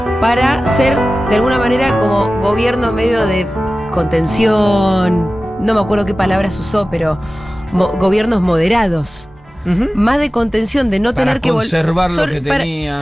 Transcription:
0.00 0.62 E2 medium
0.00 0.36 B3 medium
0.00 0.24 B4 medium
0.00 0.68 D5 medium
0.06 0.54 G4 medium
0.36 0.66 B2 medium
0.36 0.60 B3 medium
0.65 1.84 G1 medium
0.65 1.84 G2 medium
0.65 1.14 E5 medium
0.97 1.21 B3 medium
0.97 1.45 B4 medium
1.26 1.75 G4 medium
1.57 1.88 G3 medium
1.57 1.81 B3 medium
1.89 3.16 A2 medium
1.89 2.39 C#5 medium
2.20 2.46 A3 medium
2.20 2.72 A4 medium
2.52 3.06 G4 medium
2.85 3.19 E3 soft
2.85 3.12 A3 soft
3.19 4.60 D2 medium
3.19 3.77 D5 medium
3.55 3.84 A3 soft
3.55 4.13 A4 medium
3.91 4.50 F#4 soft
4.28 4.63 A2 soft
4.28 4.57 A3 soft
4.64 4.95 A2 soft
4.64 5.25 D5 soft
5.03 5.33 A3 soft
5.03 5.65 A4 soft
5.41 6.04 F#4 soft
5.81 6.19 A2 soft
5.81 6.12 A3 soft
6.21 9.98 D2 soft
6.21 9.99 A2 soft
7.75 10.75 F#4 soft
7.75 10.76 A4 soft
7.75 10.77 D5 soft

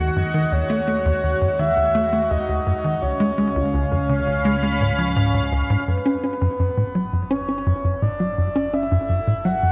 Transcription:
0.00 2.98 D#2 medium
0.00 5.89 G#3 medium
0.00 3.02 F#4 medium
0.00 3.02 F#5 medium
0.00 5.89 G#6 medium
0.16 0.23 F#2 medium
0.16 0.54 D#5 loud
0.34 0.45 D#3 medium
0.52 0.63 D#2 medium
0.52 1.61 C#5 loud
0.70 0.81 A3 loud
0.88 0.99 A3 medium
1.05 1.12 D#2 loud
1.23 1.35 D#2 medium
1.41 1.48 F#2 medium
1.59 1.70 D#3 medium
1.59 2.32 E5 loud
1.77 1.88 D#2 medium
1.95 2.06 A3 medium
2.13 2.24 A3 medium
2.31 2.37 D#2 medium
2.31 3.03 D#5 loud
2.48 2.60 D#2 medium
2.66 2.73 F#2 medium
2.84 2.96 D#3 medium
3.02 5.84 C#2 medium
3.02 3.13 C#2 medium
3.02 8.69 C#4 medium
3.02 5.16 C#5 medium
3.20 3.31 G#3 loud
3.38 3.49 G#3 medium
3.44 5.88 F5 medium
3.56 3.62 C#2 loud
3.73 3.85 C#2 medium
3.91 3.98 F2 medium
4.09 4.20 C#3 medium
4.27 4.38 C#2 medium
4.27 5.88 B5 medium
4.45 4.56 G#3 loud
4.63 4.74 G#3 medium
4.81 4.92 G#2 medium
4.98 5.15 F3 medium
5.16 5.33 G#2 loud
5.34 5.41 G#2 medium
5.52 5.63 C#2 medium
5.70 5.77 G#2 loud
5.88 9.71 F#1 medium
5.88 5.99 F#2 medium
5.88 9.71 F#4 medium
5.88 7.32 B4 medium
6.06 6.17 C#4 loud
6.24 6.35 C#4 medium
6.41 6.48 F#2 loud
6.51 9.71 E5 medium
6.59 6.70 F#2 medium
6.77 6.84 A2 medium
6.95 7.06 F#3 medium
7.13 7.24 F#2 medium
7.31 7.42 C#4 loud
7.31 8.02 C#5 loud
7.49 7.60 C#4 medium
7.66 7.73 F#2 loud
7.84 7.95 F#2 medium
8.02 8.09 A2 medium
8.02 8.75 D5 medium
8.20 8.31 F#3 medium
8.38 8.49 F#2 medium
8.44 9.71 A4 medium
8.55 8.67 C#4 loud
8.73 8.85 C#4 medium
8.73 9.46 E5 loud
8.91 8.98 F#2 loud
9.09 9.20 F#2 medium
9.27 9.34 A2 medium
9.45 9.56 F#3 medium
9.45 9.71 F#5 loud
9.63 9.71 F#2 medium

